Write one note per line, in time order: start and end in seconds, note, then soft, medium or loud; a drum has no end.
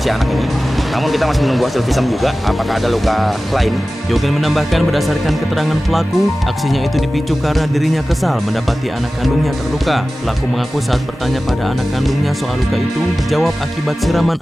0.00 0.17 C3 medium
0.00 2.44 C3 medium
0.00 2.44 D#3 medium
0.00 2.44 G3 medium
0.00 2.43 A#3 medium
0.00 0.17 C4 medium
0.00 0.18 D4 medium
0.00 0.18 D#4 medium
0.00 0.18 A#4 medium
0.10 0.22 A#1 medium
0.21 0.44 C2 loud
0.21 2.43 C3 medium
0.21 2.43 C4 medium
0.21 2.44 D4 medium
0.21 2.44 D#4 medium
0.21 1.05 A#4 medium
0.21 kick loud
0.21 closed hi-hat medium
0.50 0.73 C2 medium
0.50 open hi-hat medium
0.66 snare soft
0.78 kick loud
0.78 snare loud
0.78 closed hi-hat medium
0.95 1.05 C3 medium
1.07 1.33 A#4 medium
1.07 open hi-hat medium
1.22 1.32 C2 medium
1.35 1.57 C3 medium
1.35 1.61 D5 medium
1.35 kick loud
1.35 closed hi-hat medium
1.62 1.89 D#5 medium
1.62 open hi-hat medium
1.78 1.89 A#2 medium
1.91 2.03 C3 loud
1.91 2.17 F5 medium
1.91 kick loud
1.91 snare loud
1.91 closed hi-hat medium
2.18 2.31 C2 medium
2.18 2.46 G5 medium
2.18 open hi-hat medium
2.34 2.45 F1 medium
2.46 2.70 G1 medium
2.46 4.68 G3 medium
2.46 6.95 G3 medium
2.46 6.95 A#3 medium
2.46 4.69 D4 medium
2.46 6.95 D4 medium
2.46 4.69 F4 medium
2.46 6.95 F4 medium
2.46 4.69 A4 medium
2.46 4.70 A#4 medium
2.46 kick loud
2.46 closed hi-hat medium
2.75 2.98 G1 loud
2.75 open hi-hat medium
3.04 muted fingered electric bass stroke soft
3.04 kick loud
3.04 snare loud
3.04 closed hi-hat medium
3.18 3.29 G2 medium
3.32 open hi-hat medium
3.47 3.58 G1 medium
3.60 3.83 G2 loud
3.60 kick loud
3.60 closed hi-hat medium
3.88 open hi-hat medium
4.03 4.14 F2 medium
4.16 4.28 G2 medium
4.16 kick loud
4.16 snare loud
4.16 closed hi-hat medium
4.43 4.60 G1 medium
4.43 open hi-hat medium
4.60 4.71 F1 loud
4.71 4.95 G1 loud
4.71 6.94 G3 medium
4.71 6.94 D4 medium
4.71 6.95 F4 medium
4.71 6.95 A4 medium
4.71 6.95 C5 medium
4.71 kick loud
4.71 closed hi-hat medium
5.00 5.24 G1 medium
5.00 open hi-hat medium
5.29 kick loud
5.29 snare loud
5.29 closed hi-hat medium
5.44 5.55 G2 medium
5.57 open hi-hat medium
5.73 5.83 G1 medium
5.85 6.08 G2 medium
5.85 kick loud
5.85 closed hi-hat medium
6.13 6.28 C6 medium
6.13 open hi-hat medium
6.28 6.42 F2 medium
6.28 6.41 A#5 medium
6.42 6.54 G2 medium
6.42 6.56 A5 medium
6.42 kick loud
6.42 high tom medium
6.56 6.69 G5 medium
6.56 mid tom medium
6.69 6.82 G1 medium
6.69 6.84 F5 medium
6.69 mid tom medium
6.84 6.99 A#1 medium
6.84 7.12 D5 medium
6.84 floor tom medium
6.96 7.21 C2 medium
6.96 9.19 C3 medium
6.96 11.46 C3 medium
6.96 11.46 D#3 medium
6.96 14.30 G3 medium
6.96 9.22 A#3 medium
6.96 9.19 C4 medium
6.96 9.20 D4 medium
6.96 9.20 D#4 medium
6.96 9.20 A#4 medium
6.96 kick loud
6.96 closed hi-hat medium
7.27 7.50 C2 loud
7.27 open hi-hat medium
7.42 snare soft
7.55 kick loud
7.55 snare medium
7.55 closed hi-hat medium
7.70 7.81 C3 medium
7.84 open hi-hat medium
7.99 8.13 C2 medium
8.11 8.34 C3 loud
8.11 kick loud
8.11 closed hi-hat medium
8.39 open hi-hat medium
8.56 8.66 A#2 medium
8.68 8.80 C3 medium
8.68 kick loud
8.68 snare loud
8.68 closed hi-hat medium
8.96 9.09 C2 medium
8.96 open hi-hat medium
9.12 9.25 A#1 medium
9.23 9.47 C2 medium
9.23 11.17 C3 medium
9.23 11.17 C4 medium
9.23 11.48 C4 medium
9.23 11.18 D4 medium
9.23 11.18 D#4 medium
9.23 11.18 A#4 medium
9.23 kick loud
9.23 closed hi-hat medium
9.52 9.75 C2 medium
9.52 open hi-hat medium
9.81 kick loud
9.81 snare loud
9.81 closed hi-hat medium
9.96 10.06 C3 medium
10.08 open hi-hat medium
10.24 10.35 C2 medium
10.37 10.59 C3 loud
10.37 kick loud
10.37 closed hi-hat medium
10.64 open hi-hat medium
10.80 10.90 A#2 medium
10.93 11.05 C3 loud
10.93 kick loud
10.93 snare loud
10.93 closed hi-hat medium
11.20 11.33 C2 medium
11.20 11.50 C3 medium
11.20 11.50 C4 soft
11.20 11.48 D4 soft
11.20 11.50 D#4 soft
11.20 11.50 A#4 medium
11.20 open hi-hat medium
11.36 11.47 F1 medium
11.48 11.72 G1 loud
11.48 13.70 G3 medium
11.48 14.30 A#3 loud
11.48 14.30 D4 medium
11.48 13.71 D4 medium
11.48 14.30 F4 medium
11.48 13.71 F4 medium
11.48 13.71 A4 medium
11.48 13.72 A#4 medium
11.48 kick loud
11.48 closed hi-hat medium
11.77 12.00 G1 loud
11.77 open hi-hat medium
11.93 snare soft
12.06 kick loud
12.06 snare loud
12.06 closed hi-hat medium
12.20 12.31 G2 loud
12.34 open hi-hat medium
12.48 12.59 G1 medium
12.62 12.85 G2 loud
12.62 kick loud
12.62 closed hi-hat medium
12.90 open hi-hat medium
13.05 13.16 F2 medium
13.19 13.31 G2 medium
13.19 kick loud
13.19 snare loud
13.19 closed hi-hat medium
13.46 13.62 G1 medium
13.46 open hi-hat medium
13.62 13.72 F1 loud
14.02 14.23 G1 medium
14.02 14.22 G3 medium
14.02 14.22 D4 loud
14.02 14.23 F4 medium
14.02 14.24 A#4 medium
14.02 kick loud
14.02 snare loud
14.02 crash medium